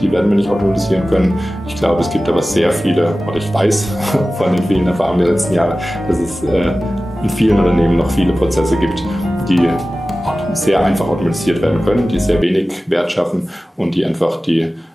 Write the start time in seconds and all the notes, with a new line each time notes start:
Already playing: E2
0.09 A#2 A#3 A#4, high conga
0.27 high conga
0.44 D3 D4 D5 F5, high conga
0.60 A1 E5, high conga
0.79 A3 A4 C#5 A5, high conga
0.95 C#2 E3 E4 E5, high conga
1.12 D2, high conga
1.30 A3 A4 A5, high conga
1.48 high conga
1.65 D3 D4 D5, high conga
1.82 G5, high conga
1.98 F2 A3 A4 F5 A5, low conga
2.16 D5, high conga, low conga
2.34 D3 D4 D5, high conga
2.50 G#2 C5, high conga
2.68 D#3 D#4 D5 D#5, high conga
2.86 C3 C4 C5 F5, high conga
3.03 high conga
3.20 D#3 D#4 D#5, high conga
3.35 G#2, high conga
3.54 C4 C5 C6, high conga
3.71 F#3 F#4 F#5, high conga
3.87 G2 C5, high conga
4.05 A#3 A#4 D#5 A#5, high conga
4.23 F5, high conga
4.40 F3 F4 F5, high conga
4.58 high conga
4.74 D2 A#3 A#4 A#5, low conga
4.92 high conga
5.09 F3 F4 F5, high conga
5.25 G#1 C#5, high conga
5.43 D#3 D#4 D5 D#5, high conga
5.61 C3 C4 C5 F#5, high conga
5.78 high conga
5.95 D#3 D#4 D#5, high conga
6.11 D#2, high conga
6.29 C4 C5 C6, high conga
6.46 C2 F#3 F#4 D5 F#5, high conga
6.63 A#1 D#5, high conga
6.81 A3 A4 A5, high conga
6.99 high conga
7.15 F3 F4 F5, high conga
7.32 high conga
7.49 G1 B3 B4 F5 B5, low conga
7.67 G5, high conga
7.84 F3 F4 F5, high conga
8.01 C2, high conga
8.19 D#3 D#4 D#5, high conga
8.36 C3 C4 C5, high conga
8.53 A5, high conga
8.70 D#3 D#4 D#5 A#5, high conga
8.87 F2, high conga
9.05 C4 C5 C6, high conga
9.22 C2 F3 F4 F5, high conga
9.39 A#1, low conga
9.57 D4 D5 F#5 D6, low conga
9.74 G5, high conga
9.92 D3 D4 D5 F#5, high conga
10.09 F5, high conga
10.25 F2 F3 F4 D#5 F5, low conga
10.43 D5, high conga
10.60 D4 A#4 D5 D6, high conga
10.76 A1, high conga
10.95 G3 G4 G5, high conga
11.12 C3 C4 C5, high conga
11.29 G3 G4 G5, high conga
11.46 high conga
11.63 G#1 C3 C4 C5, high conga
11.80 high conga
11.97 G#1 F#3 F#4 F#5, high conga
12.14 G1 D#5, high conga
12.32 D3 D4 D5, high conga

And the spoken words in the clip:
Die werden wir nicht automatisieren können. Ich glaube, es gibt aber sehr viele, oder ich weiß von den vielen Erfahrungen der letzten Jahre, dass es äh, in vielen Unternehmen noch viele Prozesse gibt, die sehr einfach automatisiert werden können, die sehr wenig Wert schaffen und die einfach die